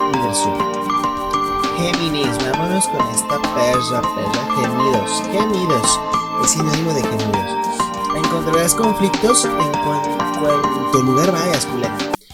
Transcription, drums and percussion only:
0.14 kick, closed hi-hat
0.44 closed hi-hat
0.60 kick
0.74 closed hi-hat
1.03 kick, closed hi-hat
1.33 closed hi-hat
1.64 snare, closed hi-hat
1.93 finger snap, snare, closed hi-hat
2.24 kick, closed hi-hat
2.40 snare
2.54 kick, closed hi-hat
2.84 closed hi-hat
3.00 kick
3.14 closed hi-hat
3.44 finger snap, snare, closed hi-hat
3.73 kick, closed hi-hat
4.03 kick, closed hi-hat
4.33 finger snap, snare, closed hi-hat
4.64 closed hi-hat
4.94 kick, closed hi-hat
5.24 closed hi-hat
5.40 kick
5.54 closed hi-hat
5.83 kick, closed hi-hat
6.13 kick, closed hi-hat
6.44 snare, closed hi-hat
6.60 cross-stick
6.73 finger snap, snare, closed hi-hat
7.04 kick, closed hi-hat
7.19 snare
7.34 kick, closed hi-hat
7.64 closed hi-hat
7.80 kick
7.94 closed hi-hat
8.24 finger snap, snare, closed hi-hat
8.53 kick, closed hi-hat
8.83 kick, closed hi-hat
9.13 finger snap, snare, closed hi-hat
9.44 closed hi-hat
9.74 kick, closed hi-hat
10.04 closed hi-hat
10.20 kick
10.34 closed hi-hat
10.64 kick, closed hi-hat
10.93 closed hi-hat
11.24 snare, closed hi-hat
11.54 finger snap, snare, closed hi-hat
11.84 kick, closed hi-hat
11.99 snare

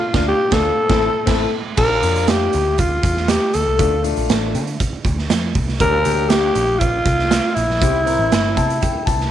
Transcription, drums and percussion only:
0.14 kick, snare
0.52 kick, snare
0.90 kick, snare
1.27 kick, snare, crash
1.77 kick, crash
2.03 closed hi-hat
2.16 closed hi-hat
2.27 snare, closed hi-hat
2.53 closed hi-hat
2.78 kick, closed hi-hat
3.03 kick, closed hi-hat
3.17 snare
3.28 snare, closed hi-hat
3.54 closed hi-hat
3.79 kick, closed hi-hat
4.04 closed hi-hat
4.16 closed hi-hat
4.29 snare, closed hi-hat
4.55 closed hi-hat
4.67 closed hi-hat
4.80 kick, closed hi-hat
5.05 kick, closed hi-hat
5.19 snare
5.30 snare, closed hi-hat
5.55 kick, open hi-hat
5.69 snare
5.80 kick, closed hi-hat
6.05 closed hi-hat
6.30 snare, closed hi-hat
6.55 closed hi-hat
6.81 kick, closed hi-hat
7.06 kick, closed hi-hat
7.19 snare
7.31 snare, closed hi-hat
7.56 closed hi-hat
7.70 snare
7.82 kick, closed hi-hat
8.07 closed hi-hat
8.32 snare, closed hi-hat
8.57 kick, closed hi-hat
8.70 closed hi-hat
8.82 kick, closed hi-hat
9.07 kick, closed hi-hat
9.21 snare

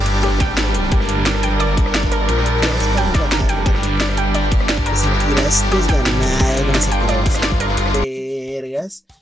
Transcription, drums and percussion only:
0.06 closed hi-hat, ride
0.15 snare
0.23 snare, closed hi-hat, ride
0.40 kick, snare, closed hi-hat, ride
0.57 snare, closed hi-hat, ride
0.74 closed hi-hat, ride
0.83 snare
0.91 kick, closed hi-hat, ride
1.00 cross-stick, snare
1.09 closed hi-hat, ride
1.26 snare, closed hi-hat, ride
1.35 cross-stick
1.43 closed hi-hat, ride
1.60 closed hi-hat, ride
1.77 kick, closed hi-hat, ride
1.86 cross-stick, snare
1.94 snare, closed hi-hat, ride
2.03 kick, snare
2.12 closed hi-hat, ride
2.29 closed hi-hat, ride
2.37 cross-stick, snare
2.46 closed hi-hat, ride
2.63 snare, closed hi-hat, open hi-hat
2.72 cross-stick
2.80 closed hi-hat, ride
2.89 snare
2.97 closed hi-hat, ride
3.15 kick, snare, closed hi-hat, ride
3.32 snare, closed hi-hat
3.40 kick
3.49 closed hi-hat, ride
3.66 kick, closed hi-hat, ride
3.75 cross-stick, snare
3.83 closed hi-hat, ride
4.00 snare, closed hi-hat, ride
4.09 cross-stick
4.17 closed hi-hat, ride
4.34 closed hi-hat, ride
4.51 kick, closed hi-hat, ride
4.60 cross-stick, snare
4.69 snare, closed hi-hat, ride
4.77 kick, snare
4.86 closed hi-hat, ride
5.03 closed hi-hat, ride
5.12 cross-stick, snare
5.20 closed hi-hat, ride
5.37 snare, closed hi-hat, open hi-hat
5.46 cross-stick
5.55 closed hi-hat, ride
5.63 snare
5.71 snare, closed hi-hat, ride
5.89 kick, snare, closed hi-hat, ride
6.06 snare, closed hi-hat, ride
6.23 closed hi-hat, ride
6.32 snare
6.40 kick, closed hi-hat, ride
6.49 cross-stick, snare
6.57 closed hi-hat, ride
6.75 snare, closed hi-hat, ride
6.83 cross-stick
6.92 closed hi-hat, ride
7.08 snare, closed hi-hat, ride
7.26 kick, snare, closed hi-hat, ride
7.34 cross-stick, snare, ride
7.39 snare, ride
7.43 snare, closed hi-hat, ride
7.52 kick, snare
7.60 closed hi-hat, ride
7.69 snare
7.77 closed hi-hat, ride
7.86 cross-stick, snare
7.94 cross-stick, closed hi-hat

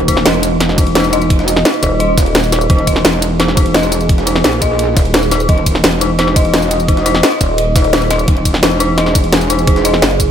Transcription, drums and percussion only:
0.08 kick, closed hi-hat, ride, tambourine
0.17 snare
0.26 snare, closed hi-hat
0.34 closed hi-hat
0.43 closed hi-hat, ride, tambourine
0.60 snare, closed hi-hat
0.69 snare
0.78 kick, closed hi-hat, ride, tambourine
0.87 closed hi-hat
0.95 snare, closed hi-hat
1.04 closed hi-hat, tambourine
1.13 closed hi-hat, ride, tambourine
1.22 closed hi-hat, tambourine
1.30 kick, closed hi-hat
1.39 snare, closed hi-hat
1.48 closed hi-hat, ride, tambourine
1.56 snare
1.65 snare, closed hi-hat
1.74 closed hi-hat
1.83 kick, closed hi-hat, ride, tambourine
2.00 closed hi-hat
2.18 kick, snare, closed hi-hat, ride, tambourine
2.26 closed hi-hat
2.35 snare, closed hi-hat, open hi-hat
2.44 tambourine
2.52 snare, closed hi-hat, ride, tambourine
2.61 closed hi-hat, tambourine
2.70 kick, closed hi-hat
2.79 closed hi-hat
2.87 kick, closed hi-hat, ride, tambourine
2.96 snare
3.05 snare, closed hi-hat
3.13 closed hi-hat
3.22 closed hi-hat, ride, tambourine
3.40 snare, closed hi-hat
3.48 snare
3.57 kick, closed hi-hat, ride, tambourine
3.66 closed hi-hat
3.74 snare, closed hi-hat
3.83 closed hi-hat, tambourine
3.92 closed hi-hat, ride, tambourine
4.01 closed hi-hat, tambourine
4.09 kick, closed hi-hat
4.18 snare, closed hi-hat
4.27 closed hi-hat, ride, tambourine
4.36 snare
4.44 snare, closed hi-hat
4.53 closed hi-hat
4.62 kick, closed hi-hat, ride, tambourine
4.79 closed hi-hat
4.97 kick, snare, closed hi-hat, ride, tambourine
5.05 closed hi-hat
5.14 snare, closed hi-hat, open hi-hat
5.23 tambourine
5.31 snare, closed hi-hat, ride, tambourine
5.40 closed hi-hat, tambourine
5.49 kick, closed hi-hat
5.58 closed hi-hat
5.66 kick, closed hi-hat, ride, tambourine
5.75 snare
5.84 snare, closed hi-hat
5.93 closed hi-hat
6.01 closed hi-hat, ride, tambourine
6.19 snare, closed hi-hat
6.27 snare
6.36 kick, closed hi-hat, ride, tambourine
6.45 closed hi-hat
6.54 snare, closed hi-hat
6.62 closed hi-hat, tambourine
6.71 closed hi-hat, ride, tambourine
6.80 closed hi-hat, tambourine
6.88 kick, closed hi-hat
6.97 snare, closed hi-hat
7.06 closed hi-hat, ride, tambourine
7.15 snare
7.23 snare, closed hi-hat
7.32 closed hi-hat
7.41 kick, closed hi-hat, ride, tambourine
7.58 closed hi-hat
7.76 kick, snare, closed hi-hat, ride, tambourine
7.84 closed hi-hat
7.93 snare, closed hi-hat, open hi-hat
8.02 tambourine
8.11 snare, closed hi-hat, ride, tambourine
8.19 closed hi-hat, tambourine
8.28 kick, closed hi-hat
8.37 closed hi-hat
8.45 kick, closed hi-hat, ride, tambourine
8.54 snare
8.63 snare, closed hi-hat
8.71 closed hi-hat
8.80 closed hi-hat, ride, tambourine
8.98 snare, closed hi-hat
9.06 snare
9.15 kick, closed hi-hat, ride, tambourine
9.24 closed hi-hat
9.33 snare, closed hi-hat
9.41 closed hi-hat, tambourine
9.50 closed hi-hat, ride, tambourine
9.59 closed hi-hat, tambourine
9.67 kick, closed hi-hat
9.76 snare, closed hi-hat
9.85 closed hi-hat, ride, tambourine
9.94 snare
10.02 snare, closed hi-hat
10.11 closed hi-hat
10.20 kick, closed hi-hat, ride, tambourine

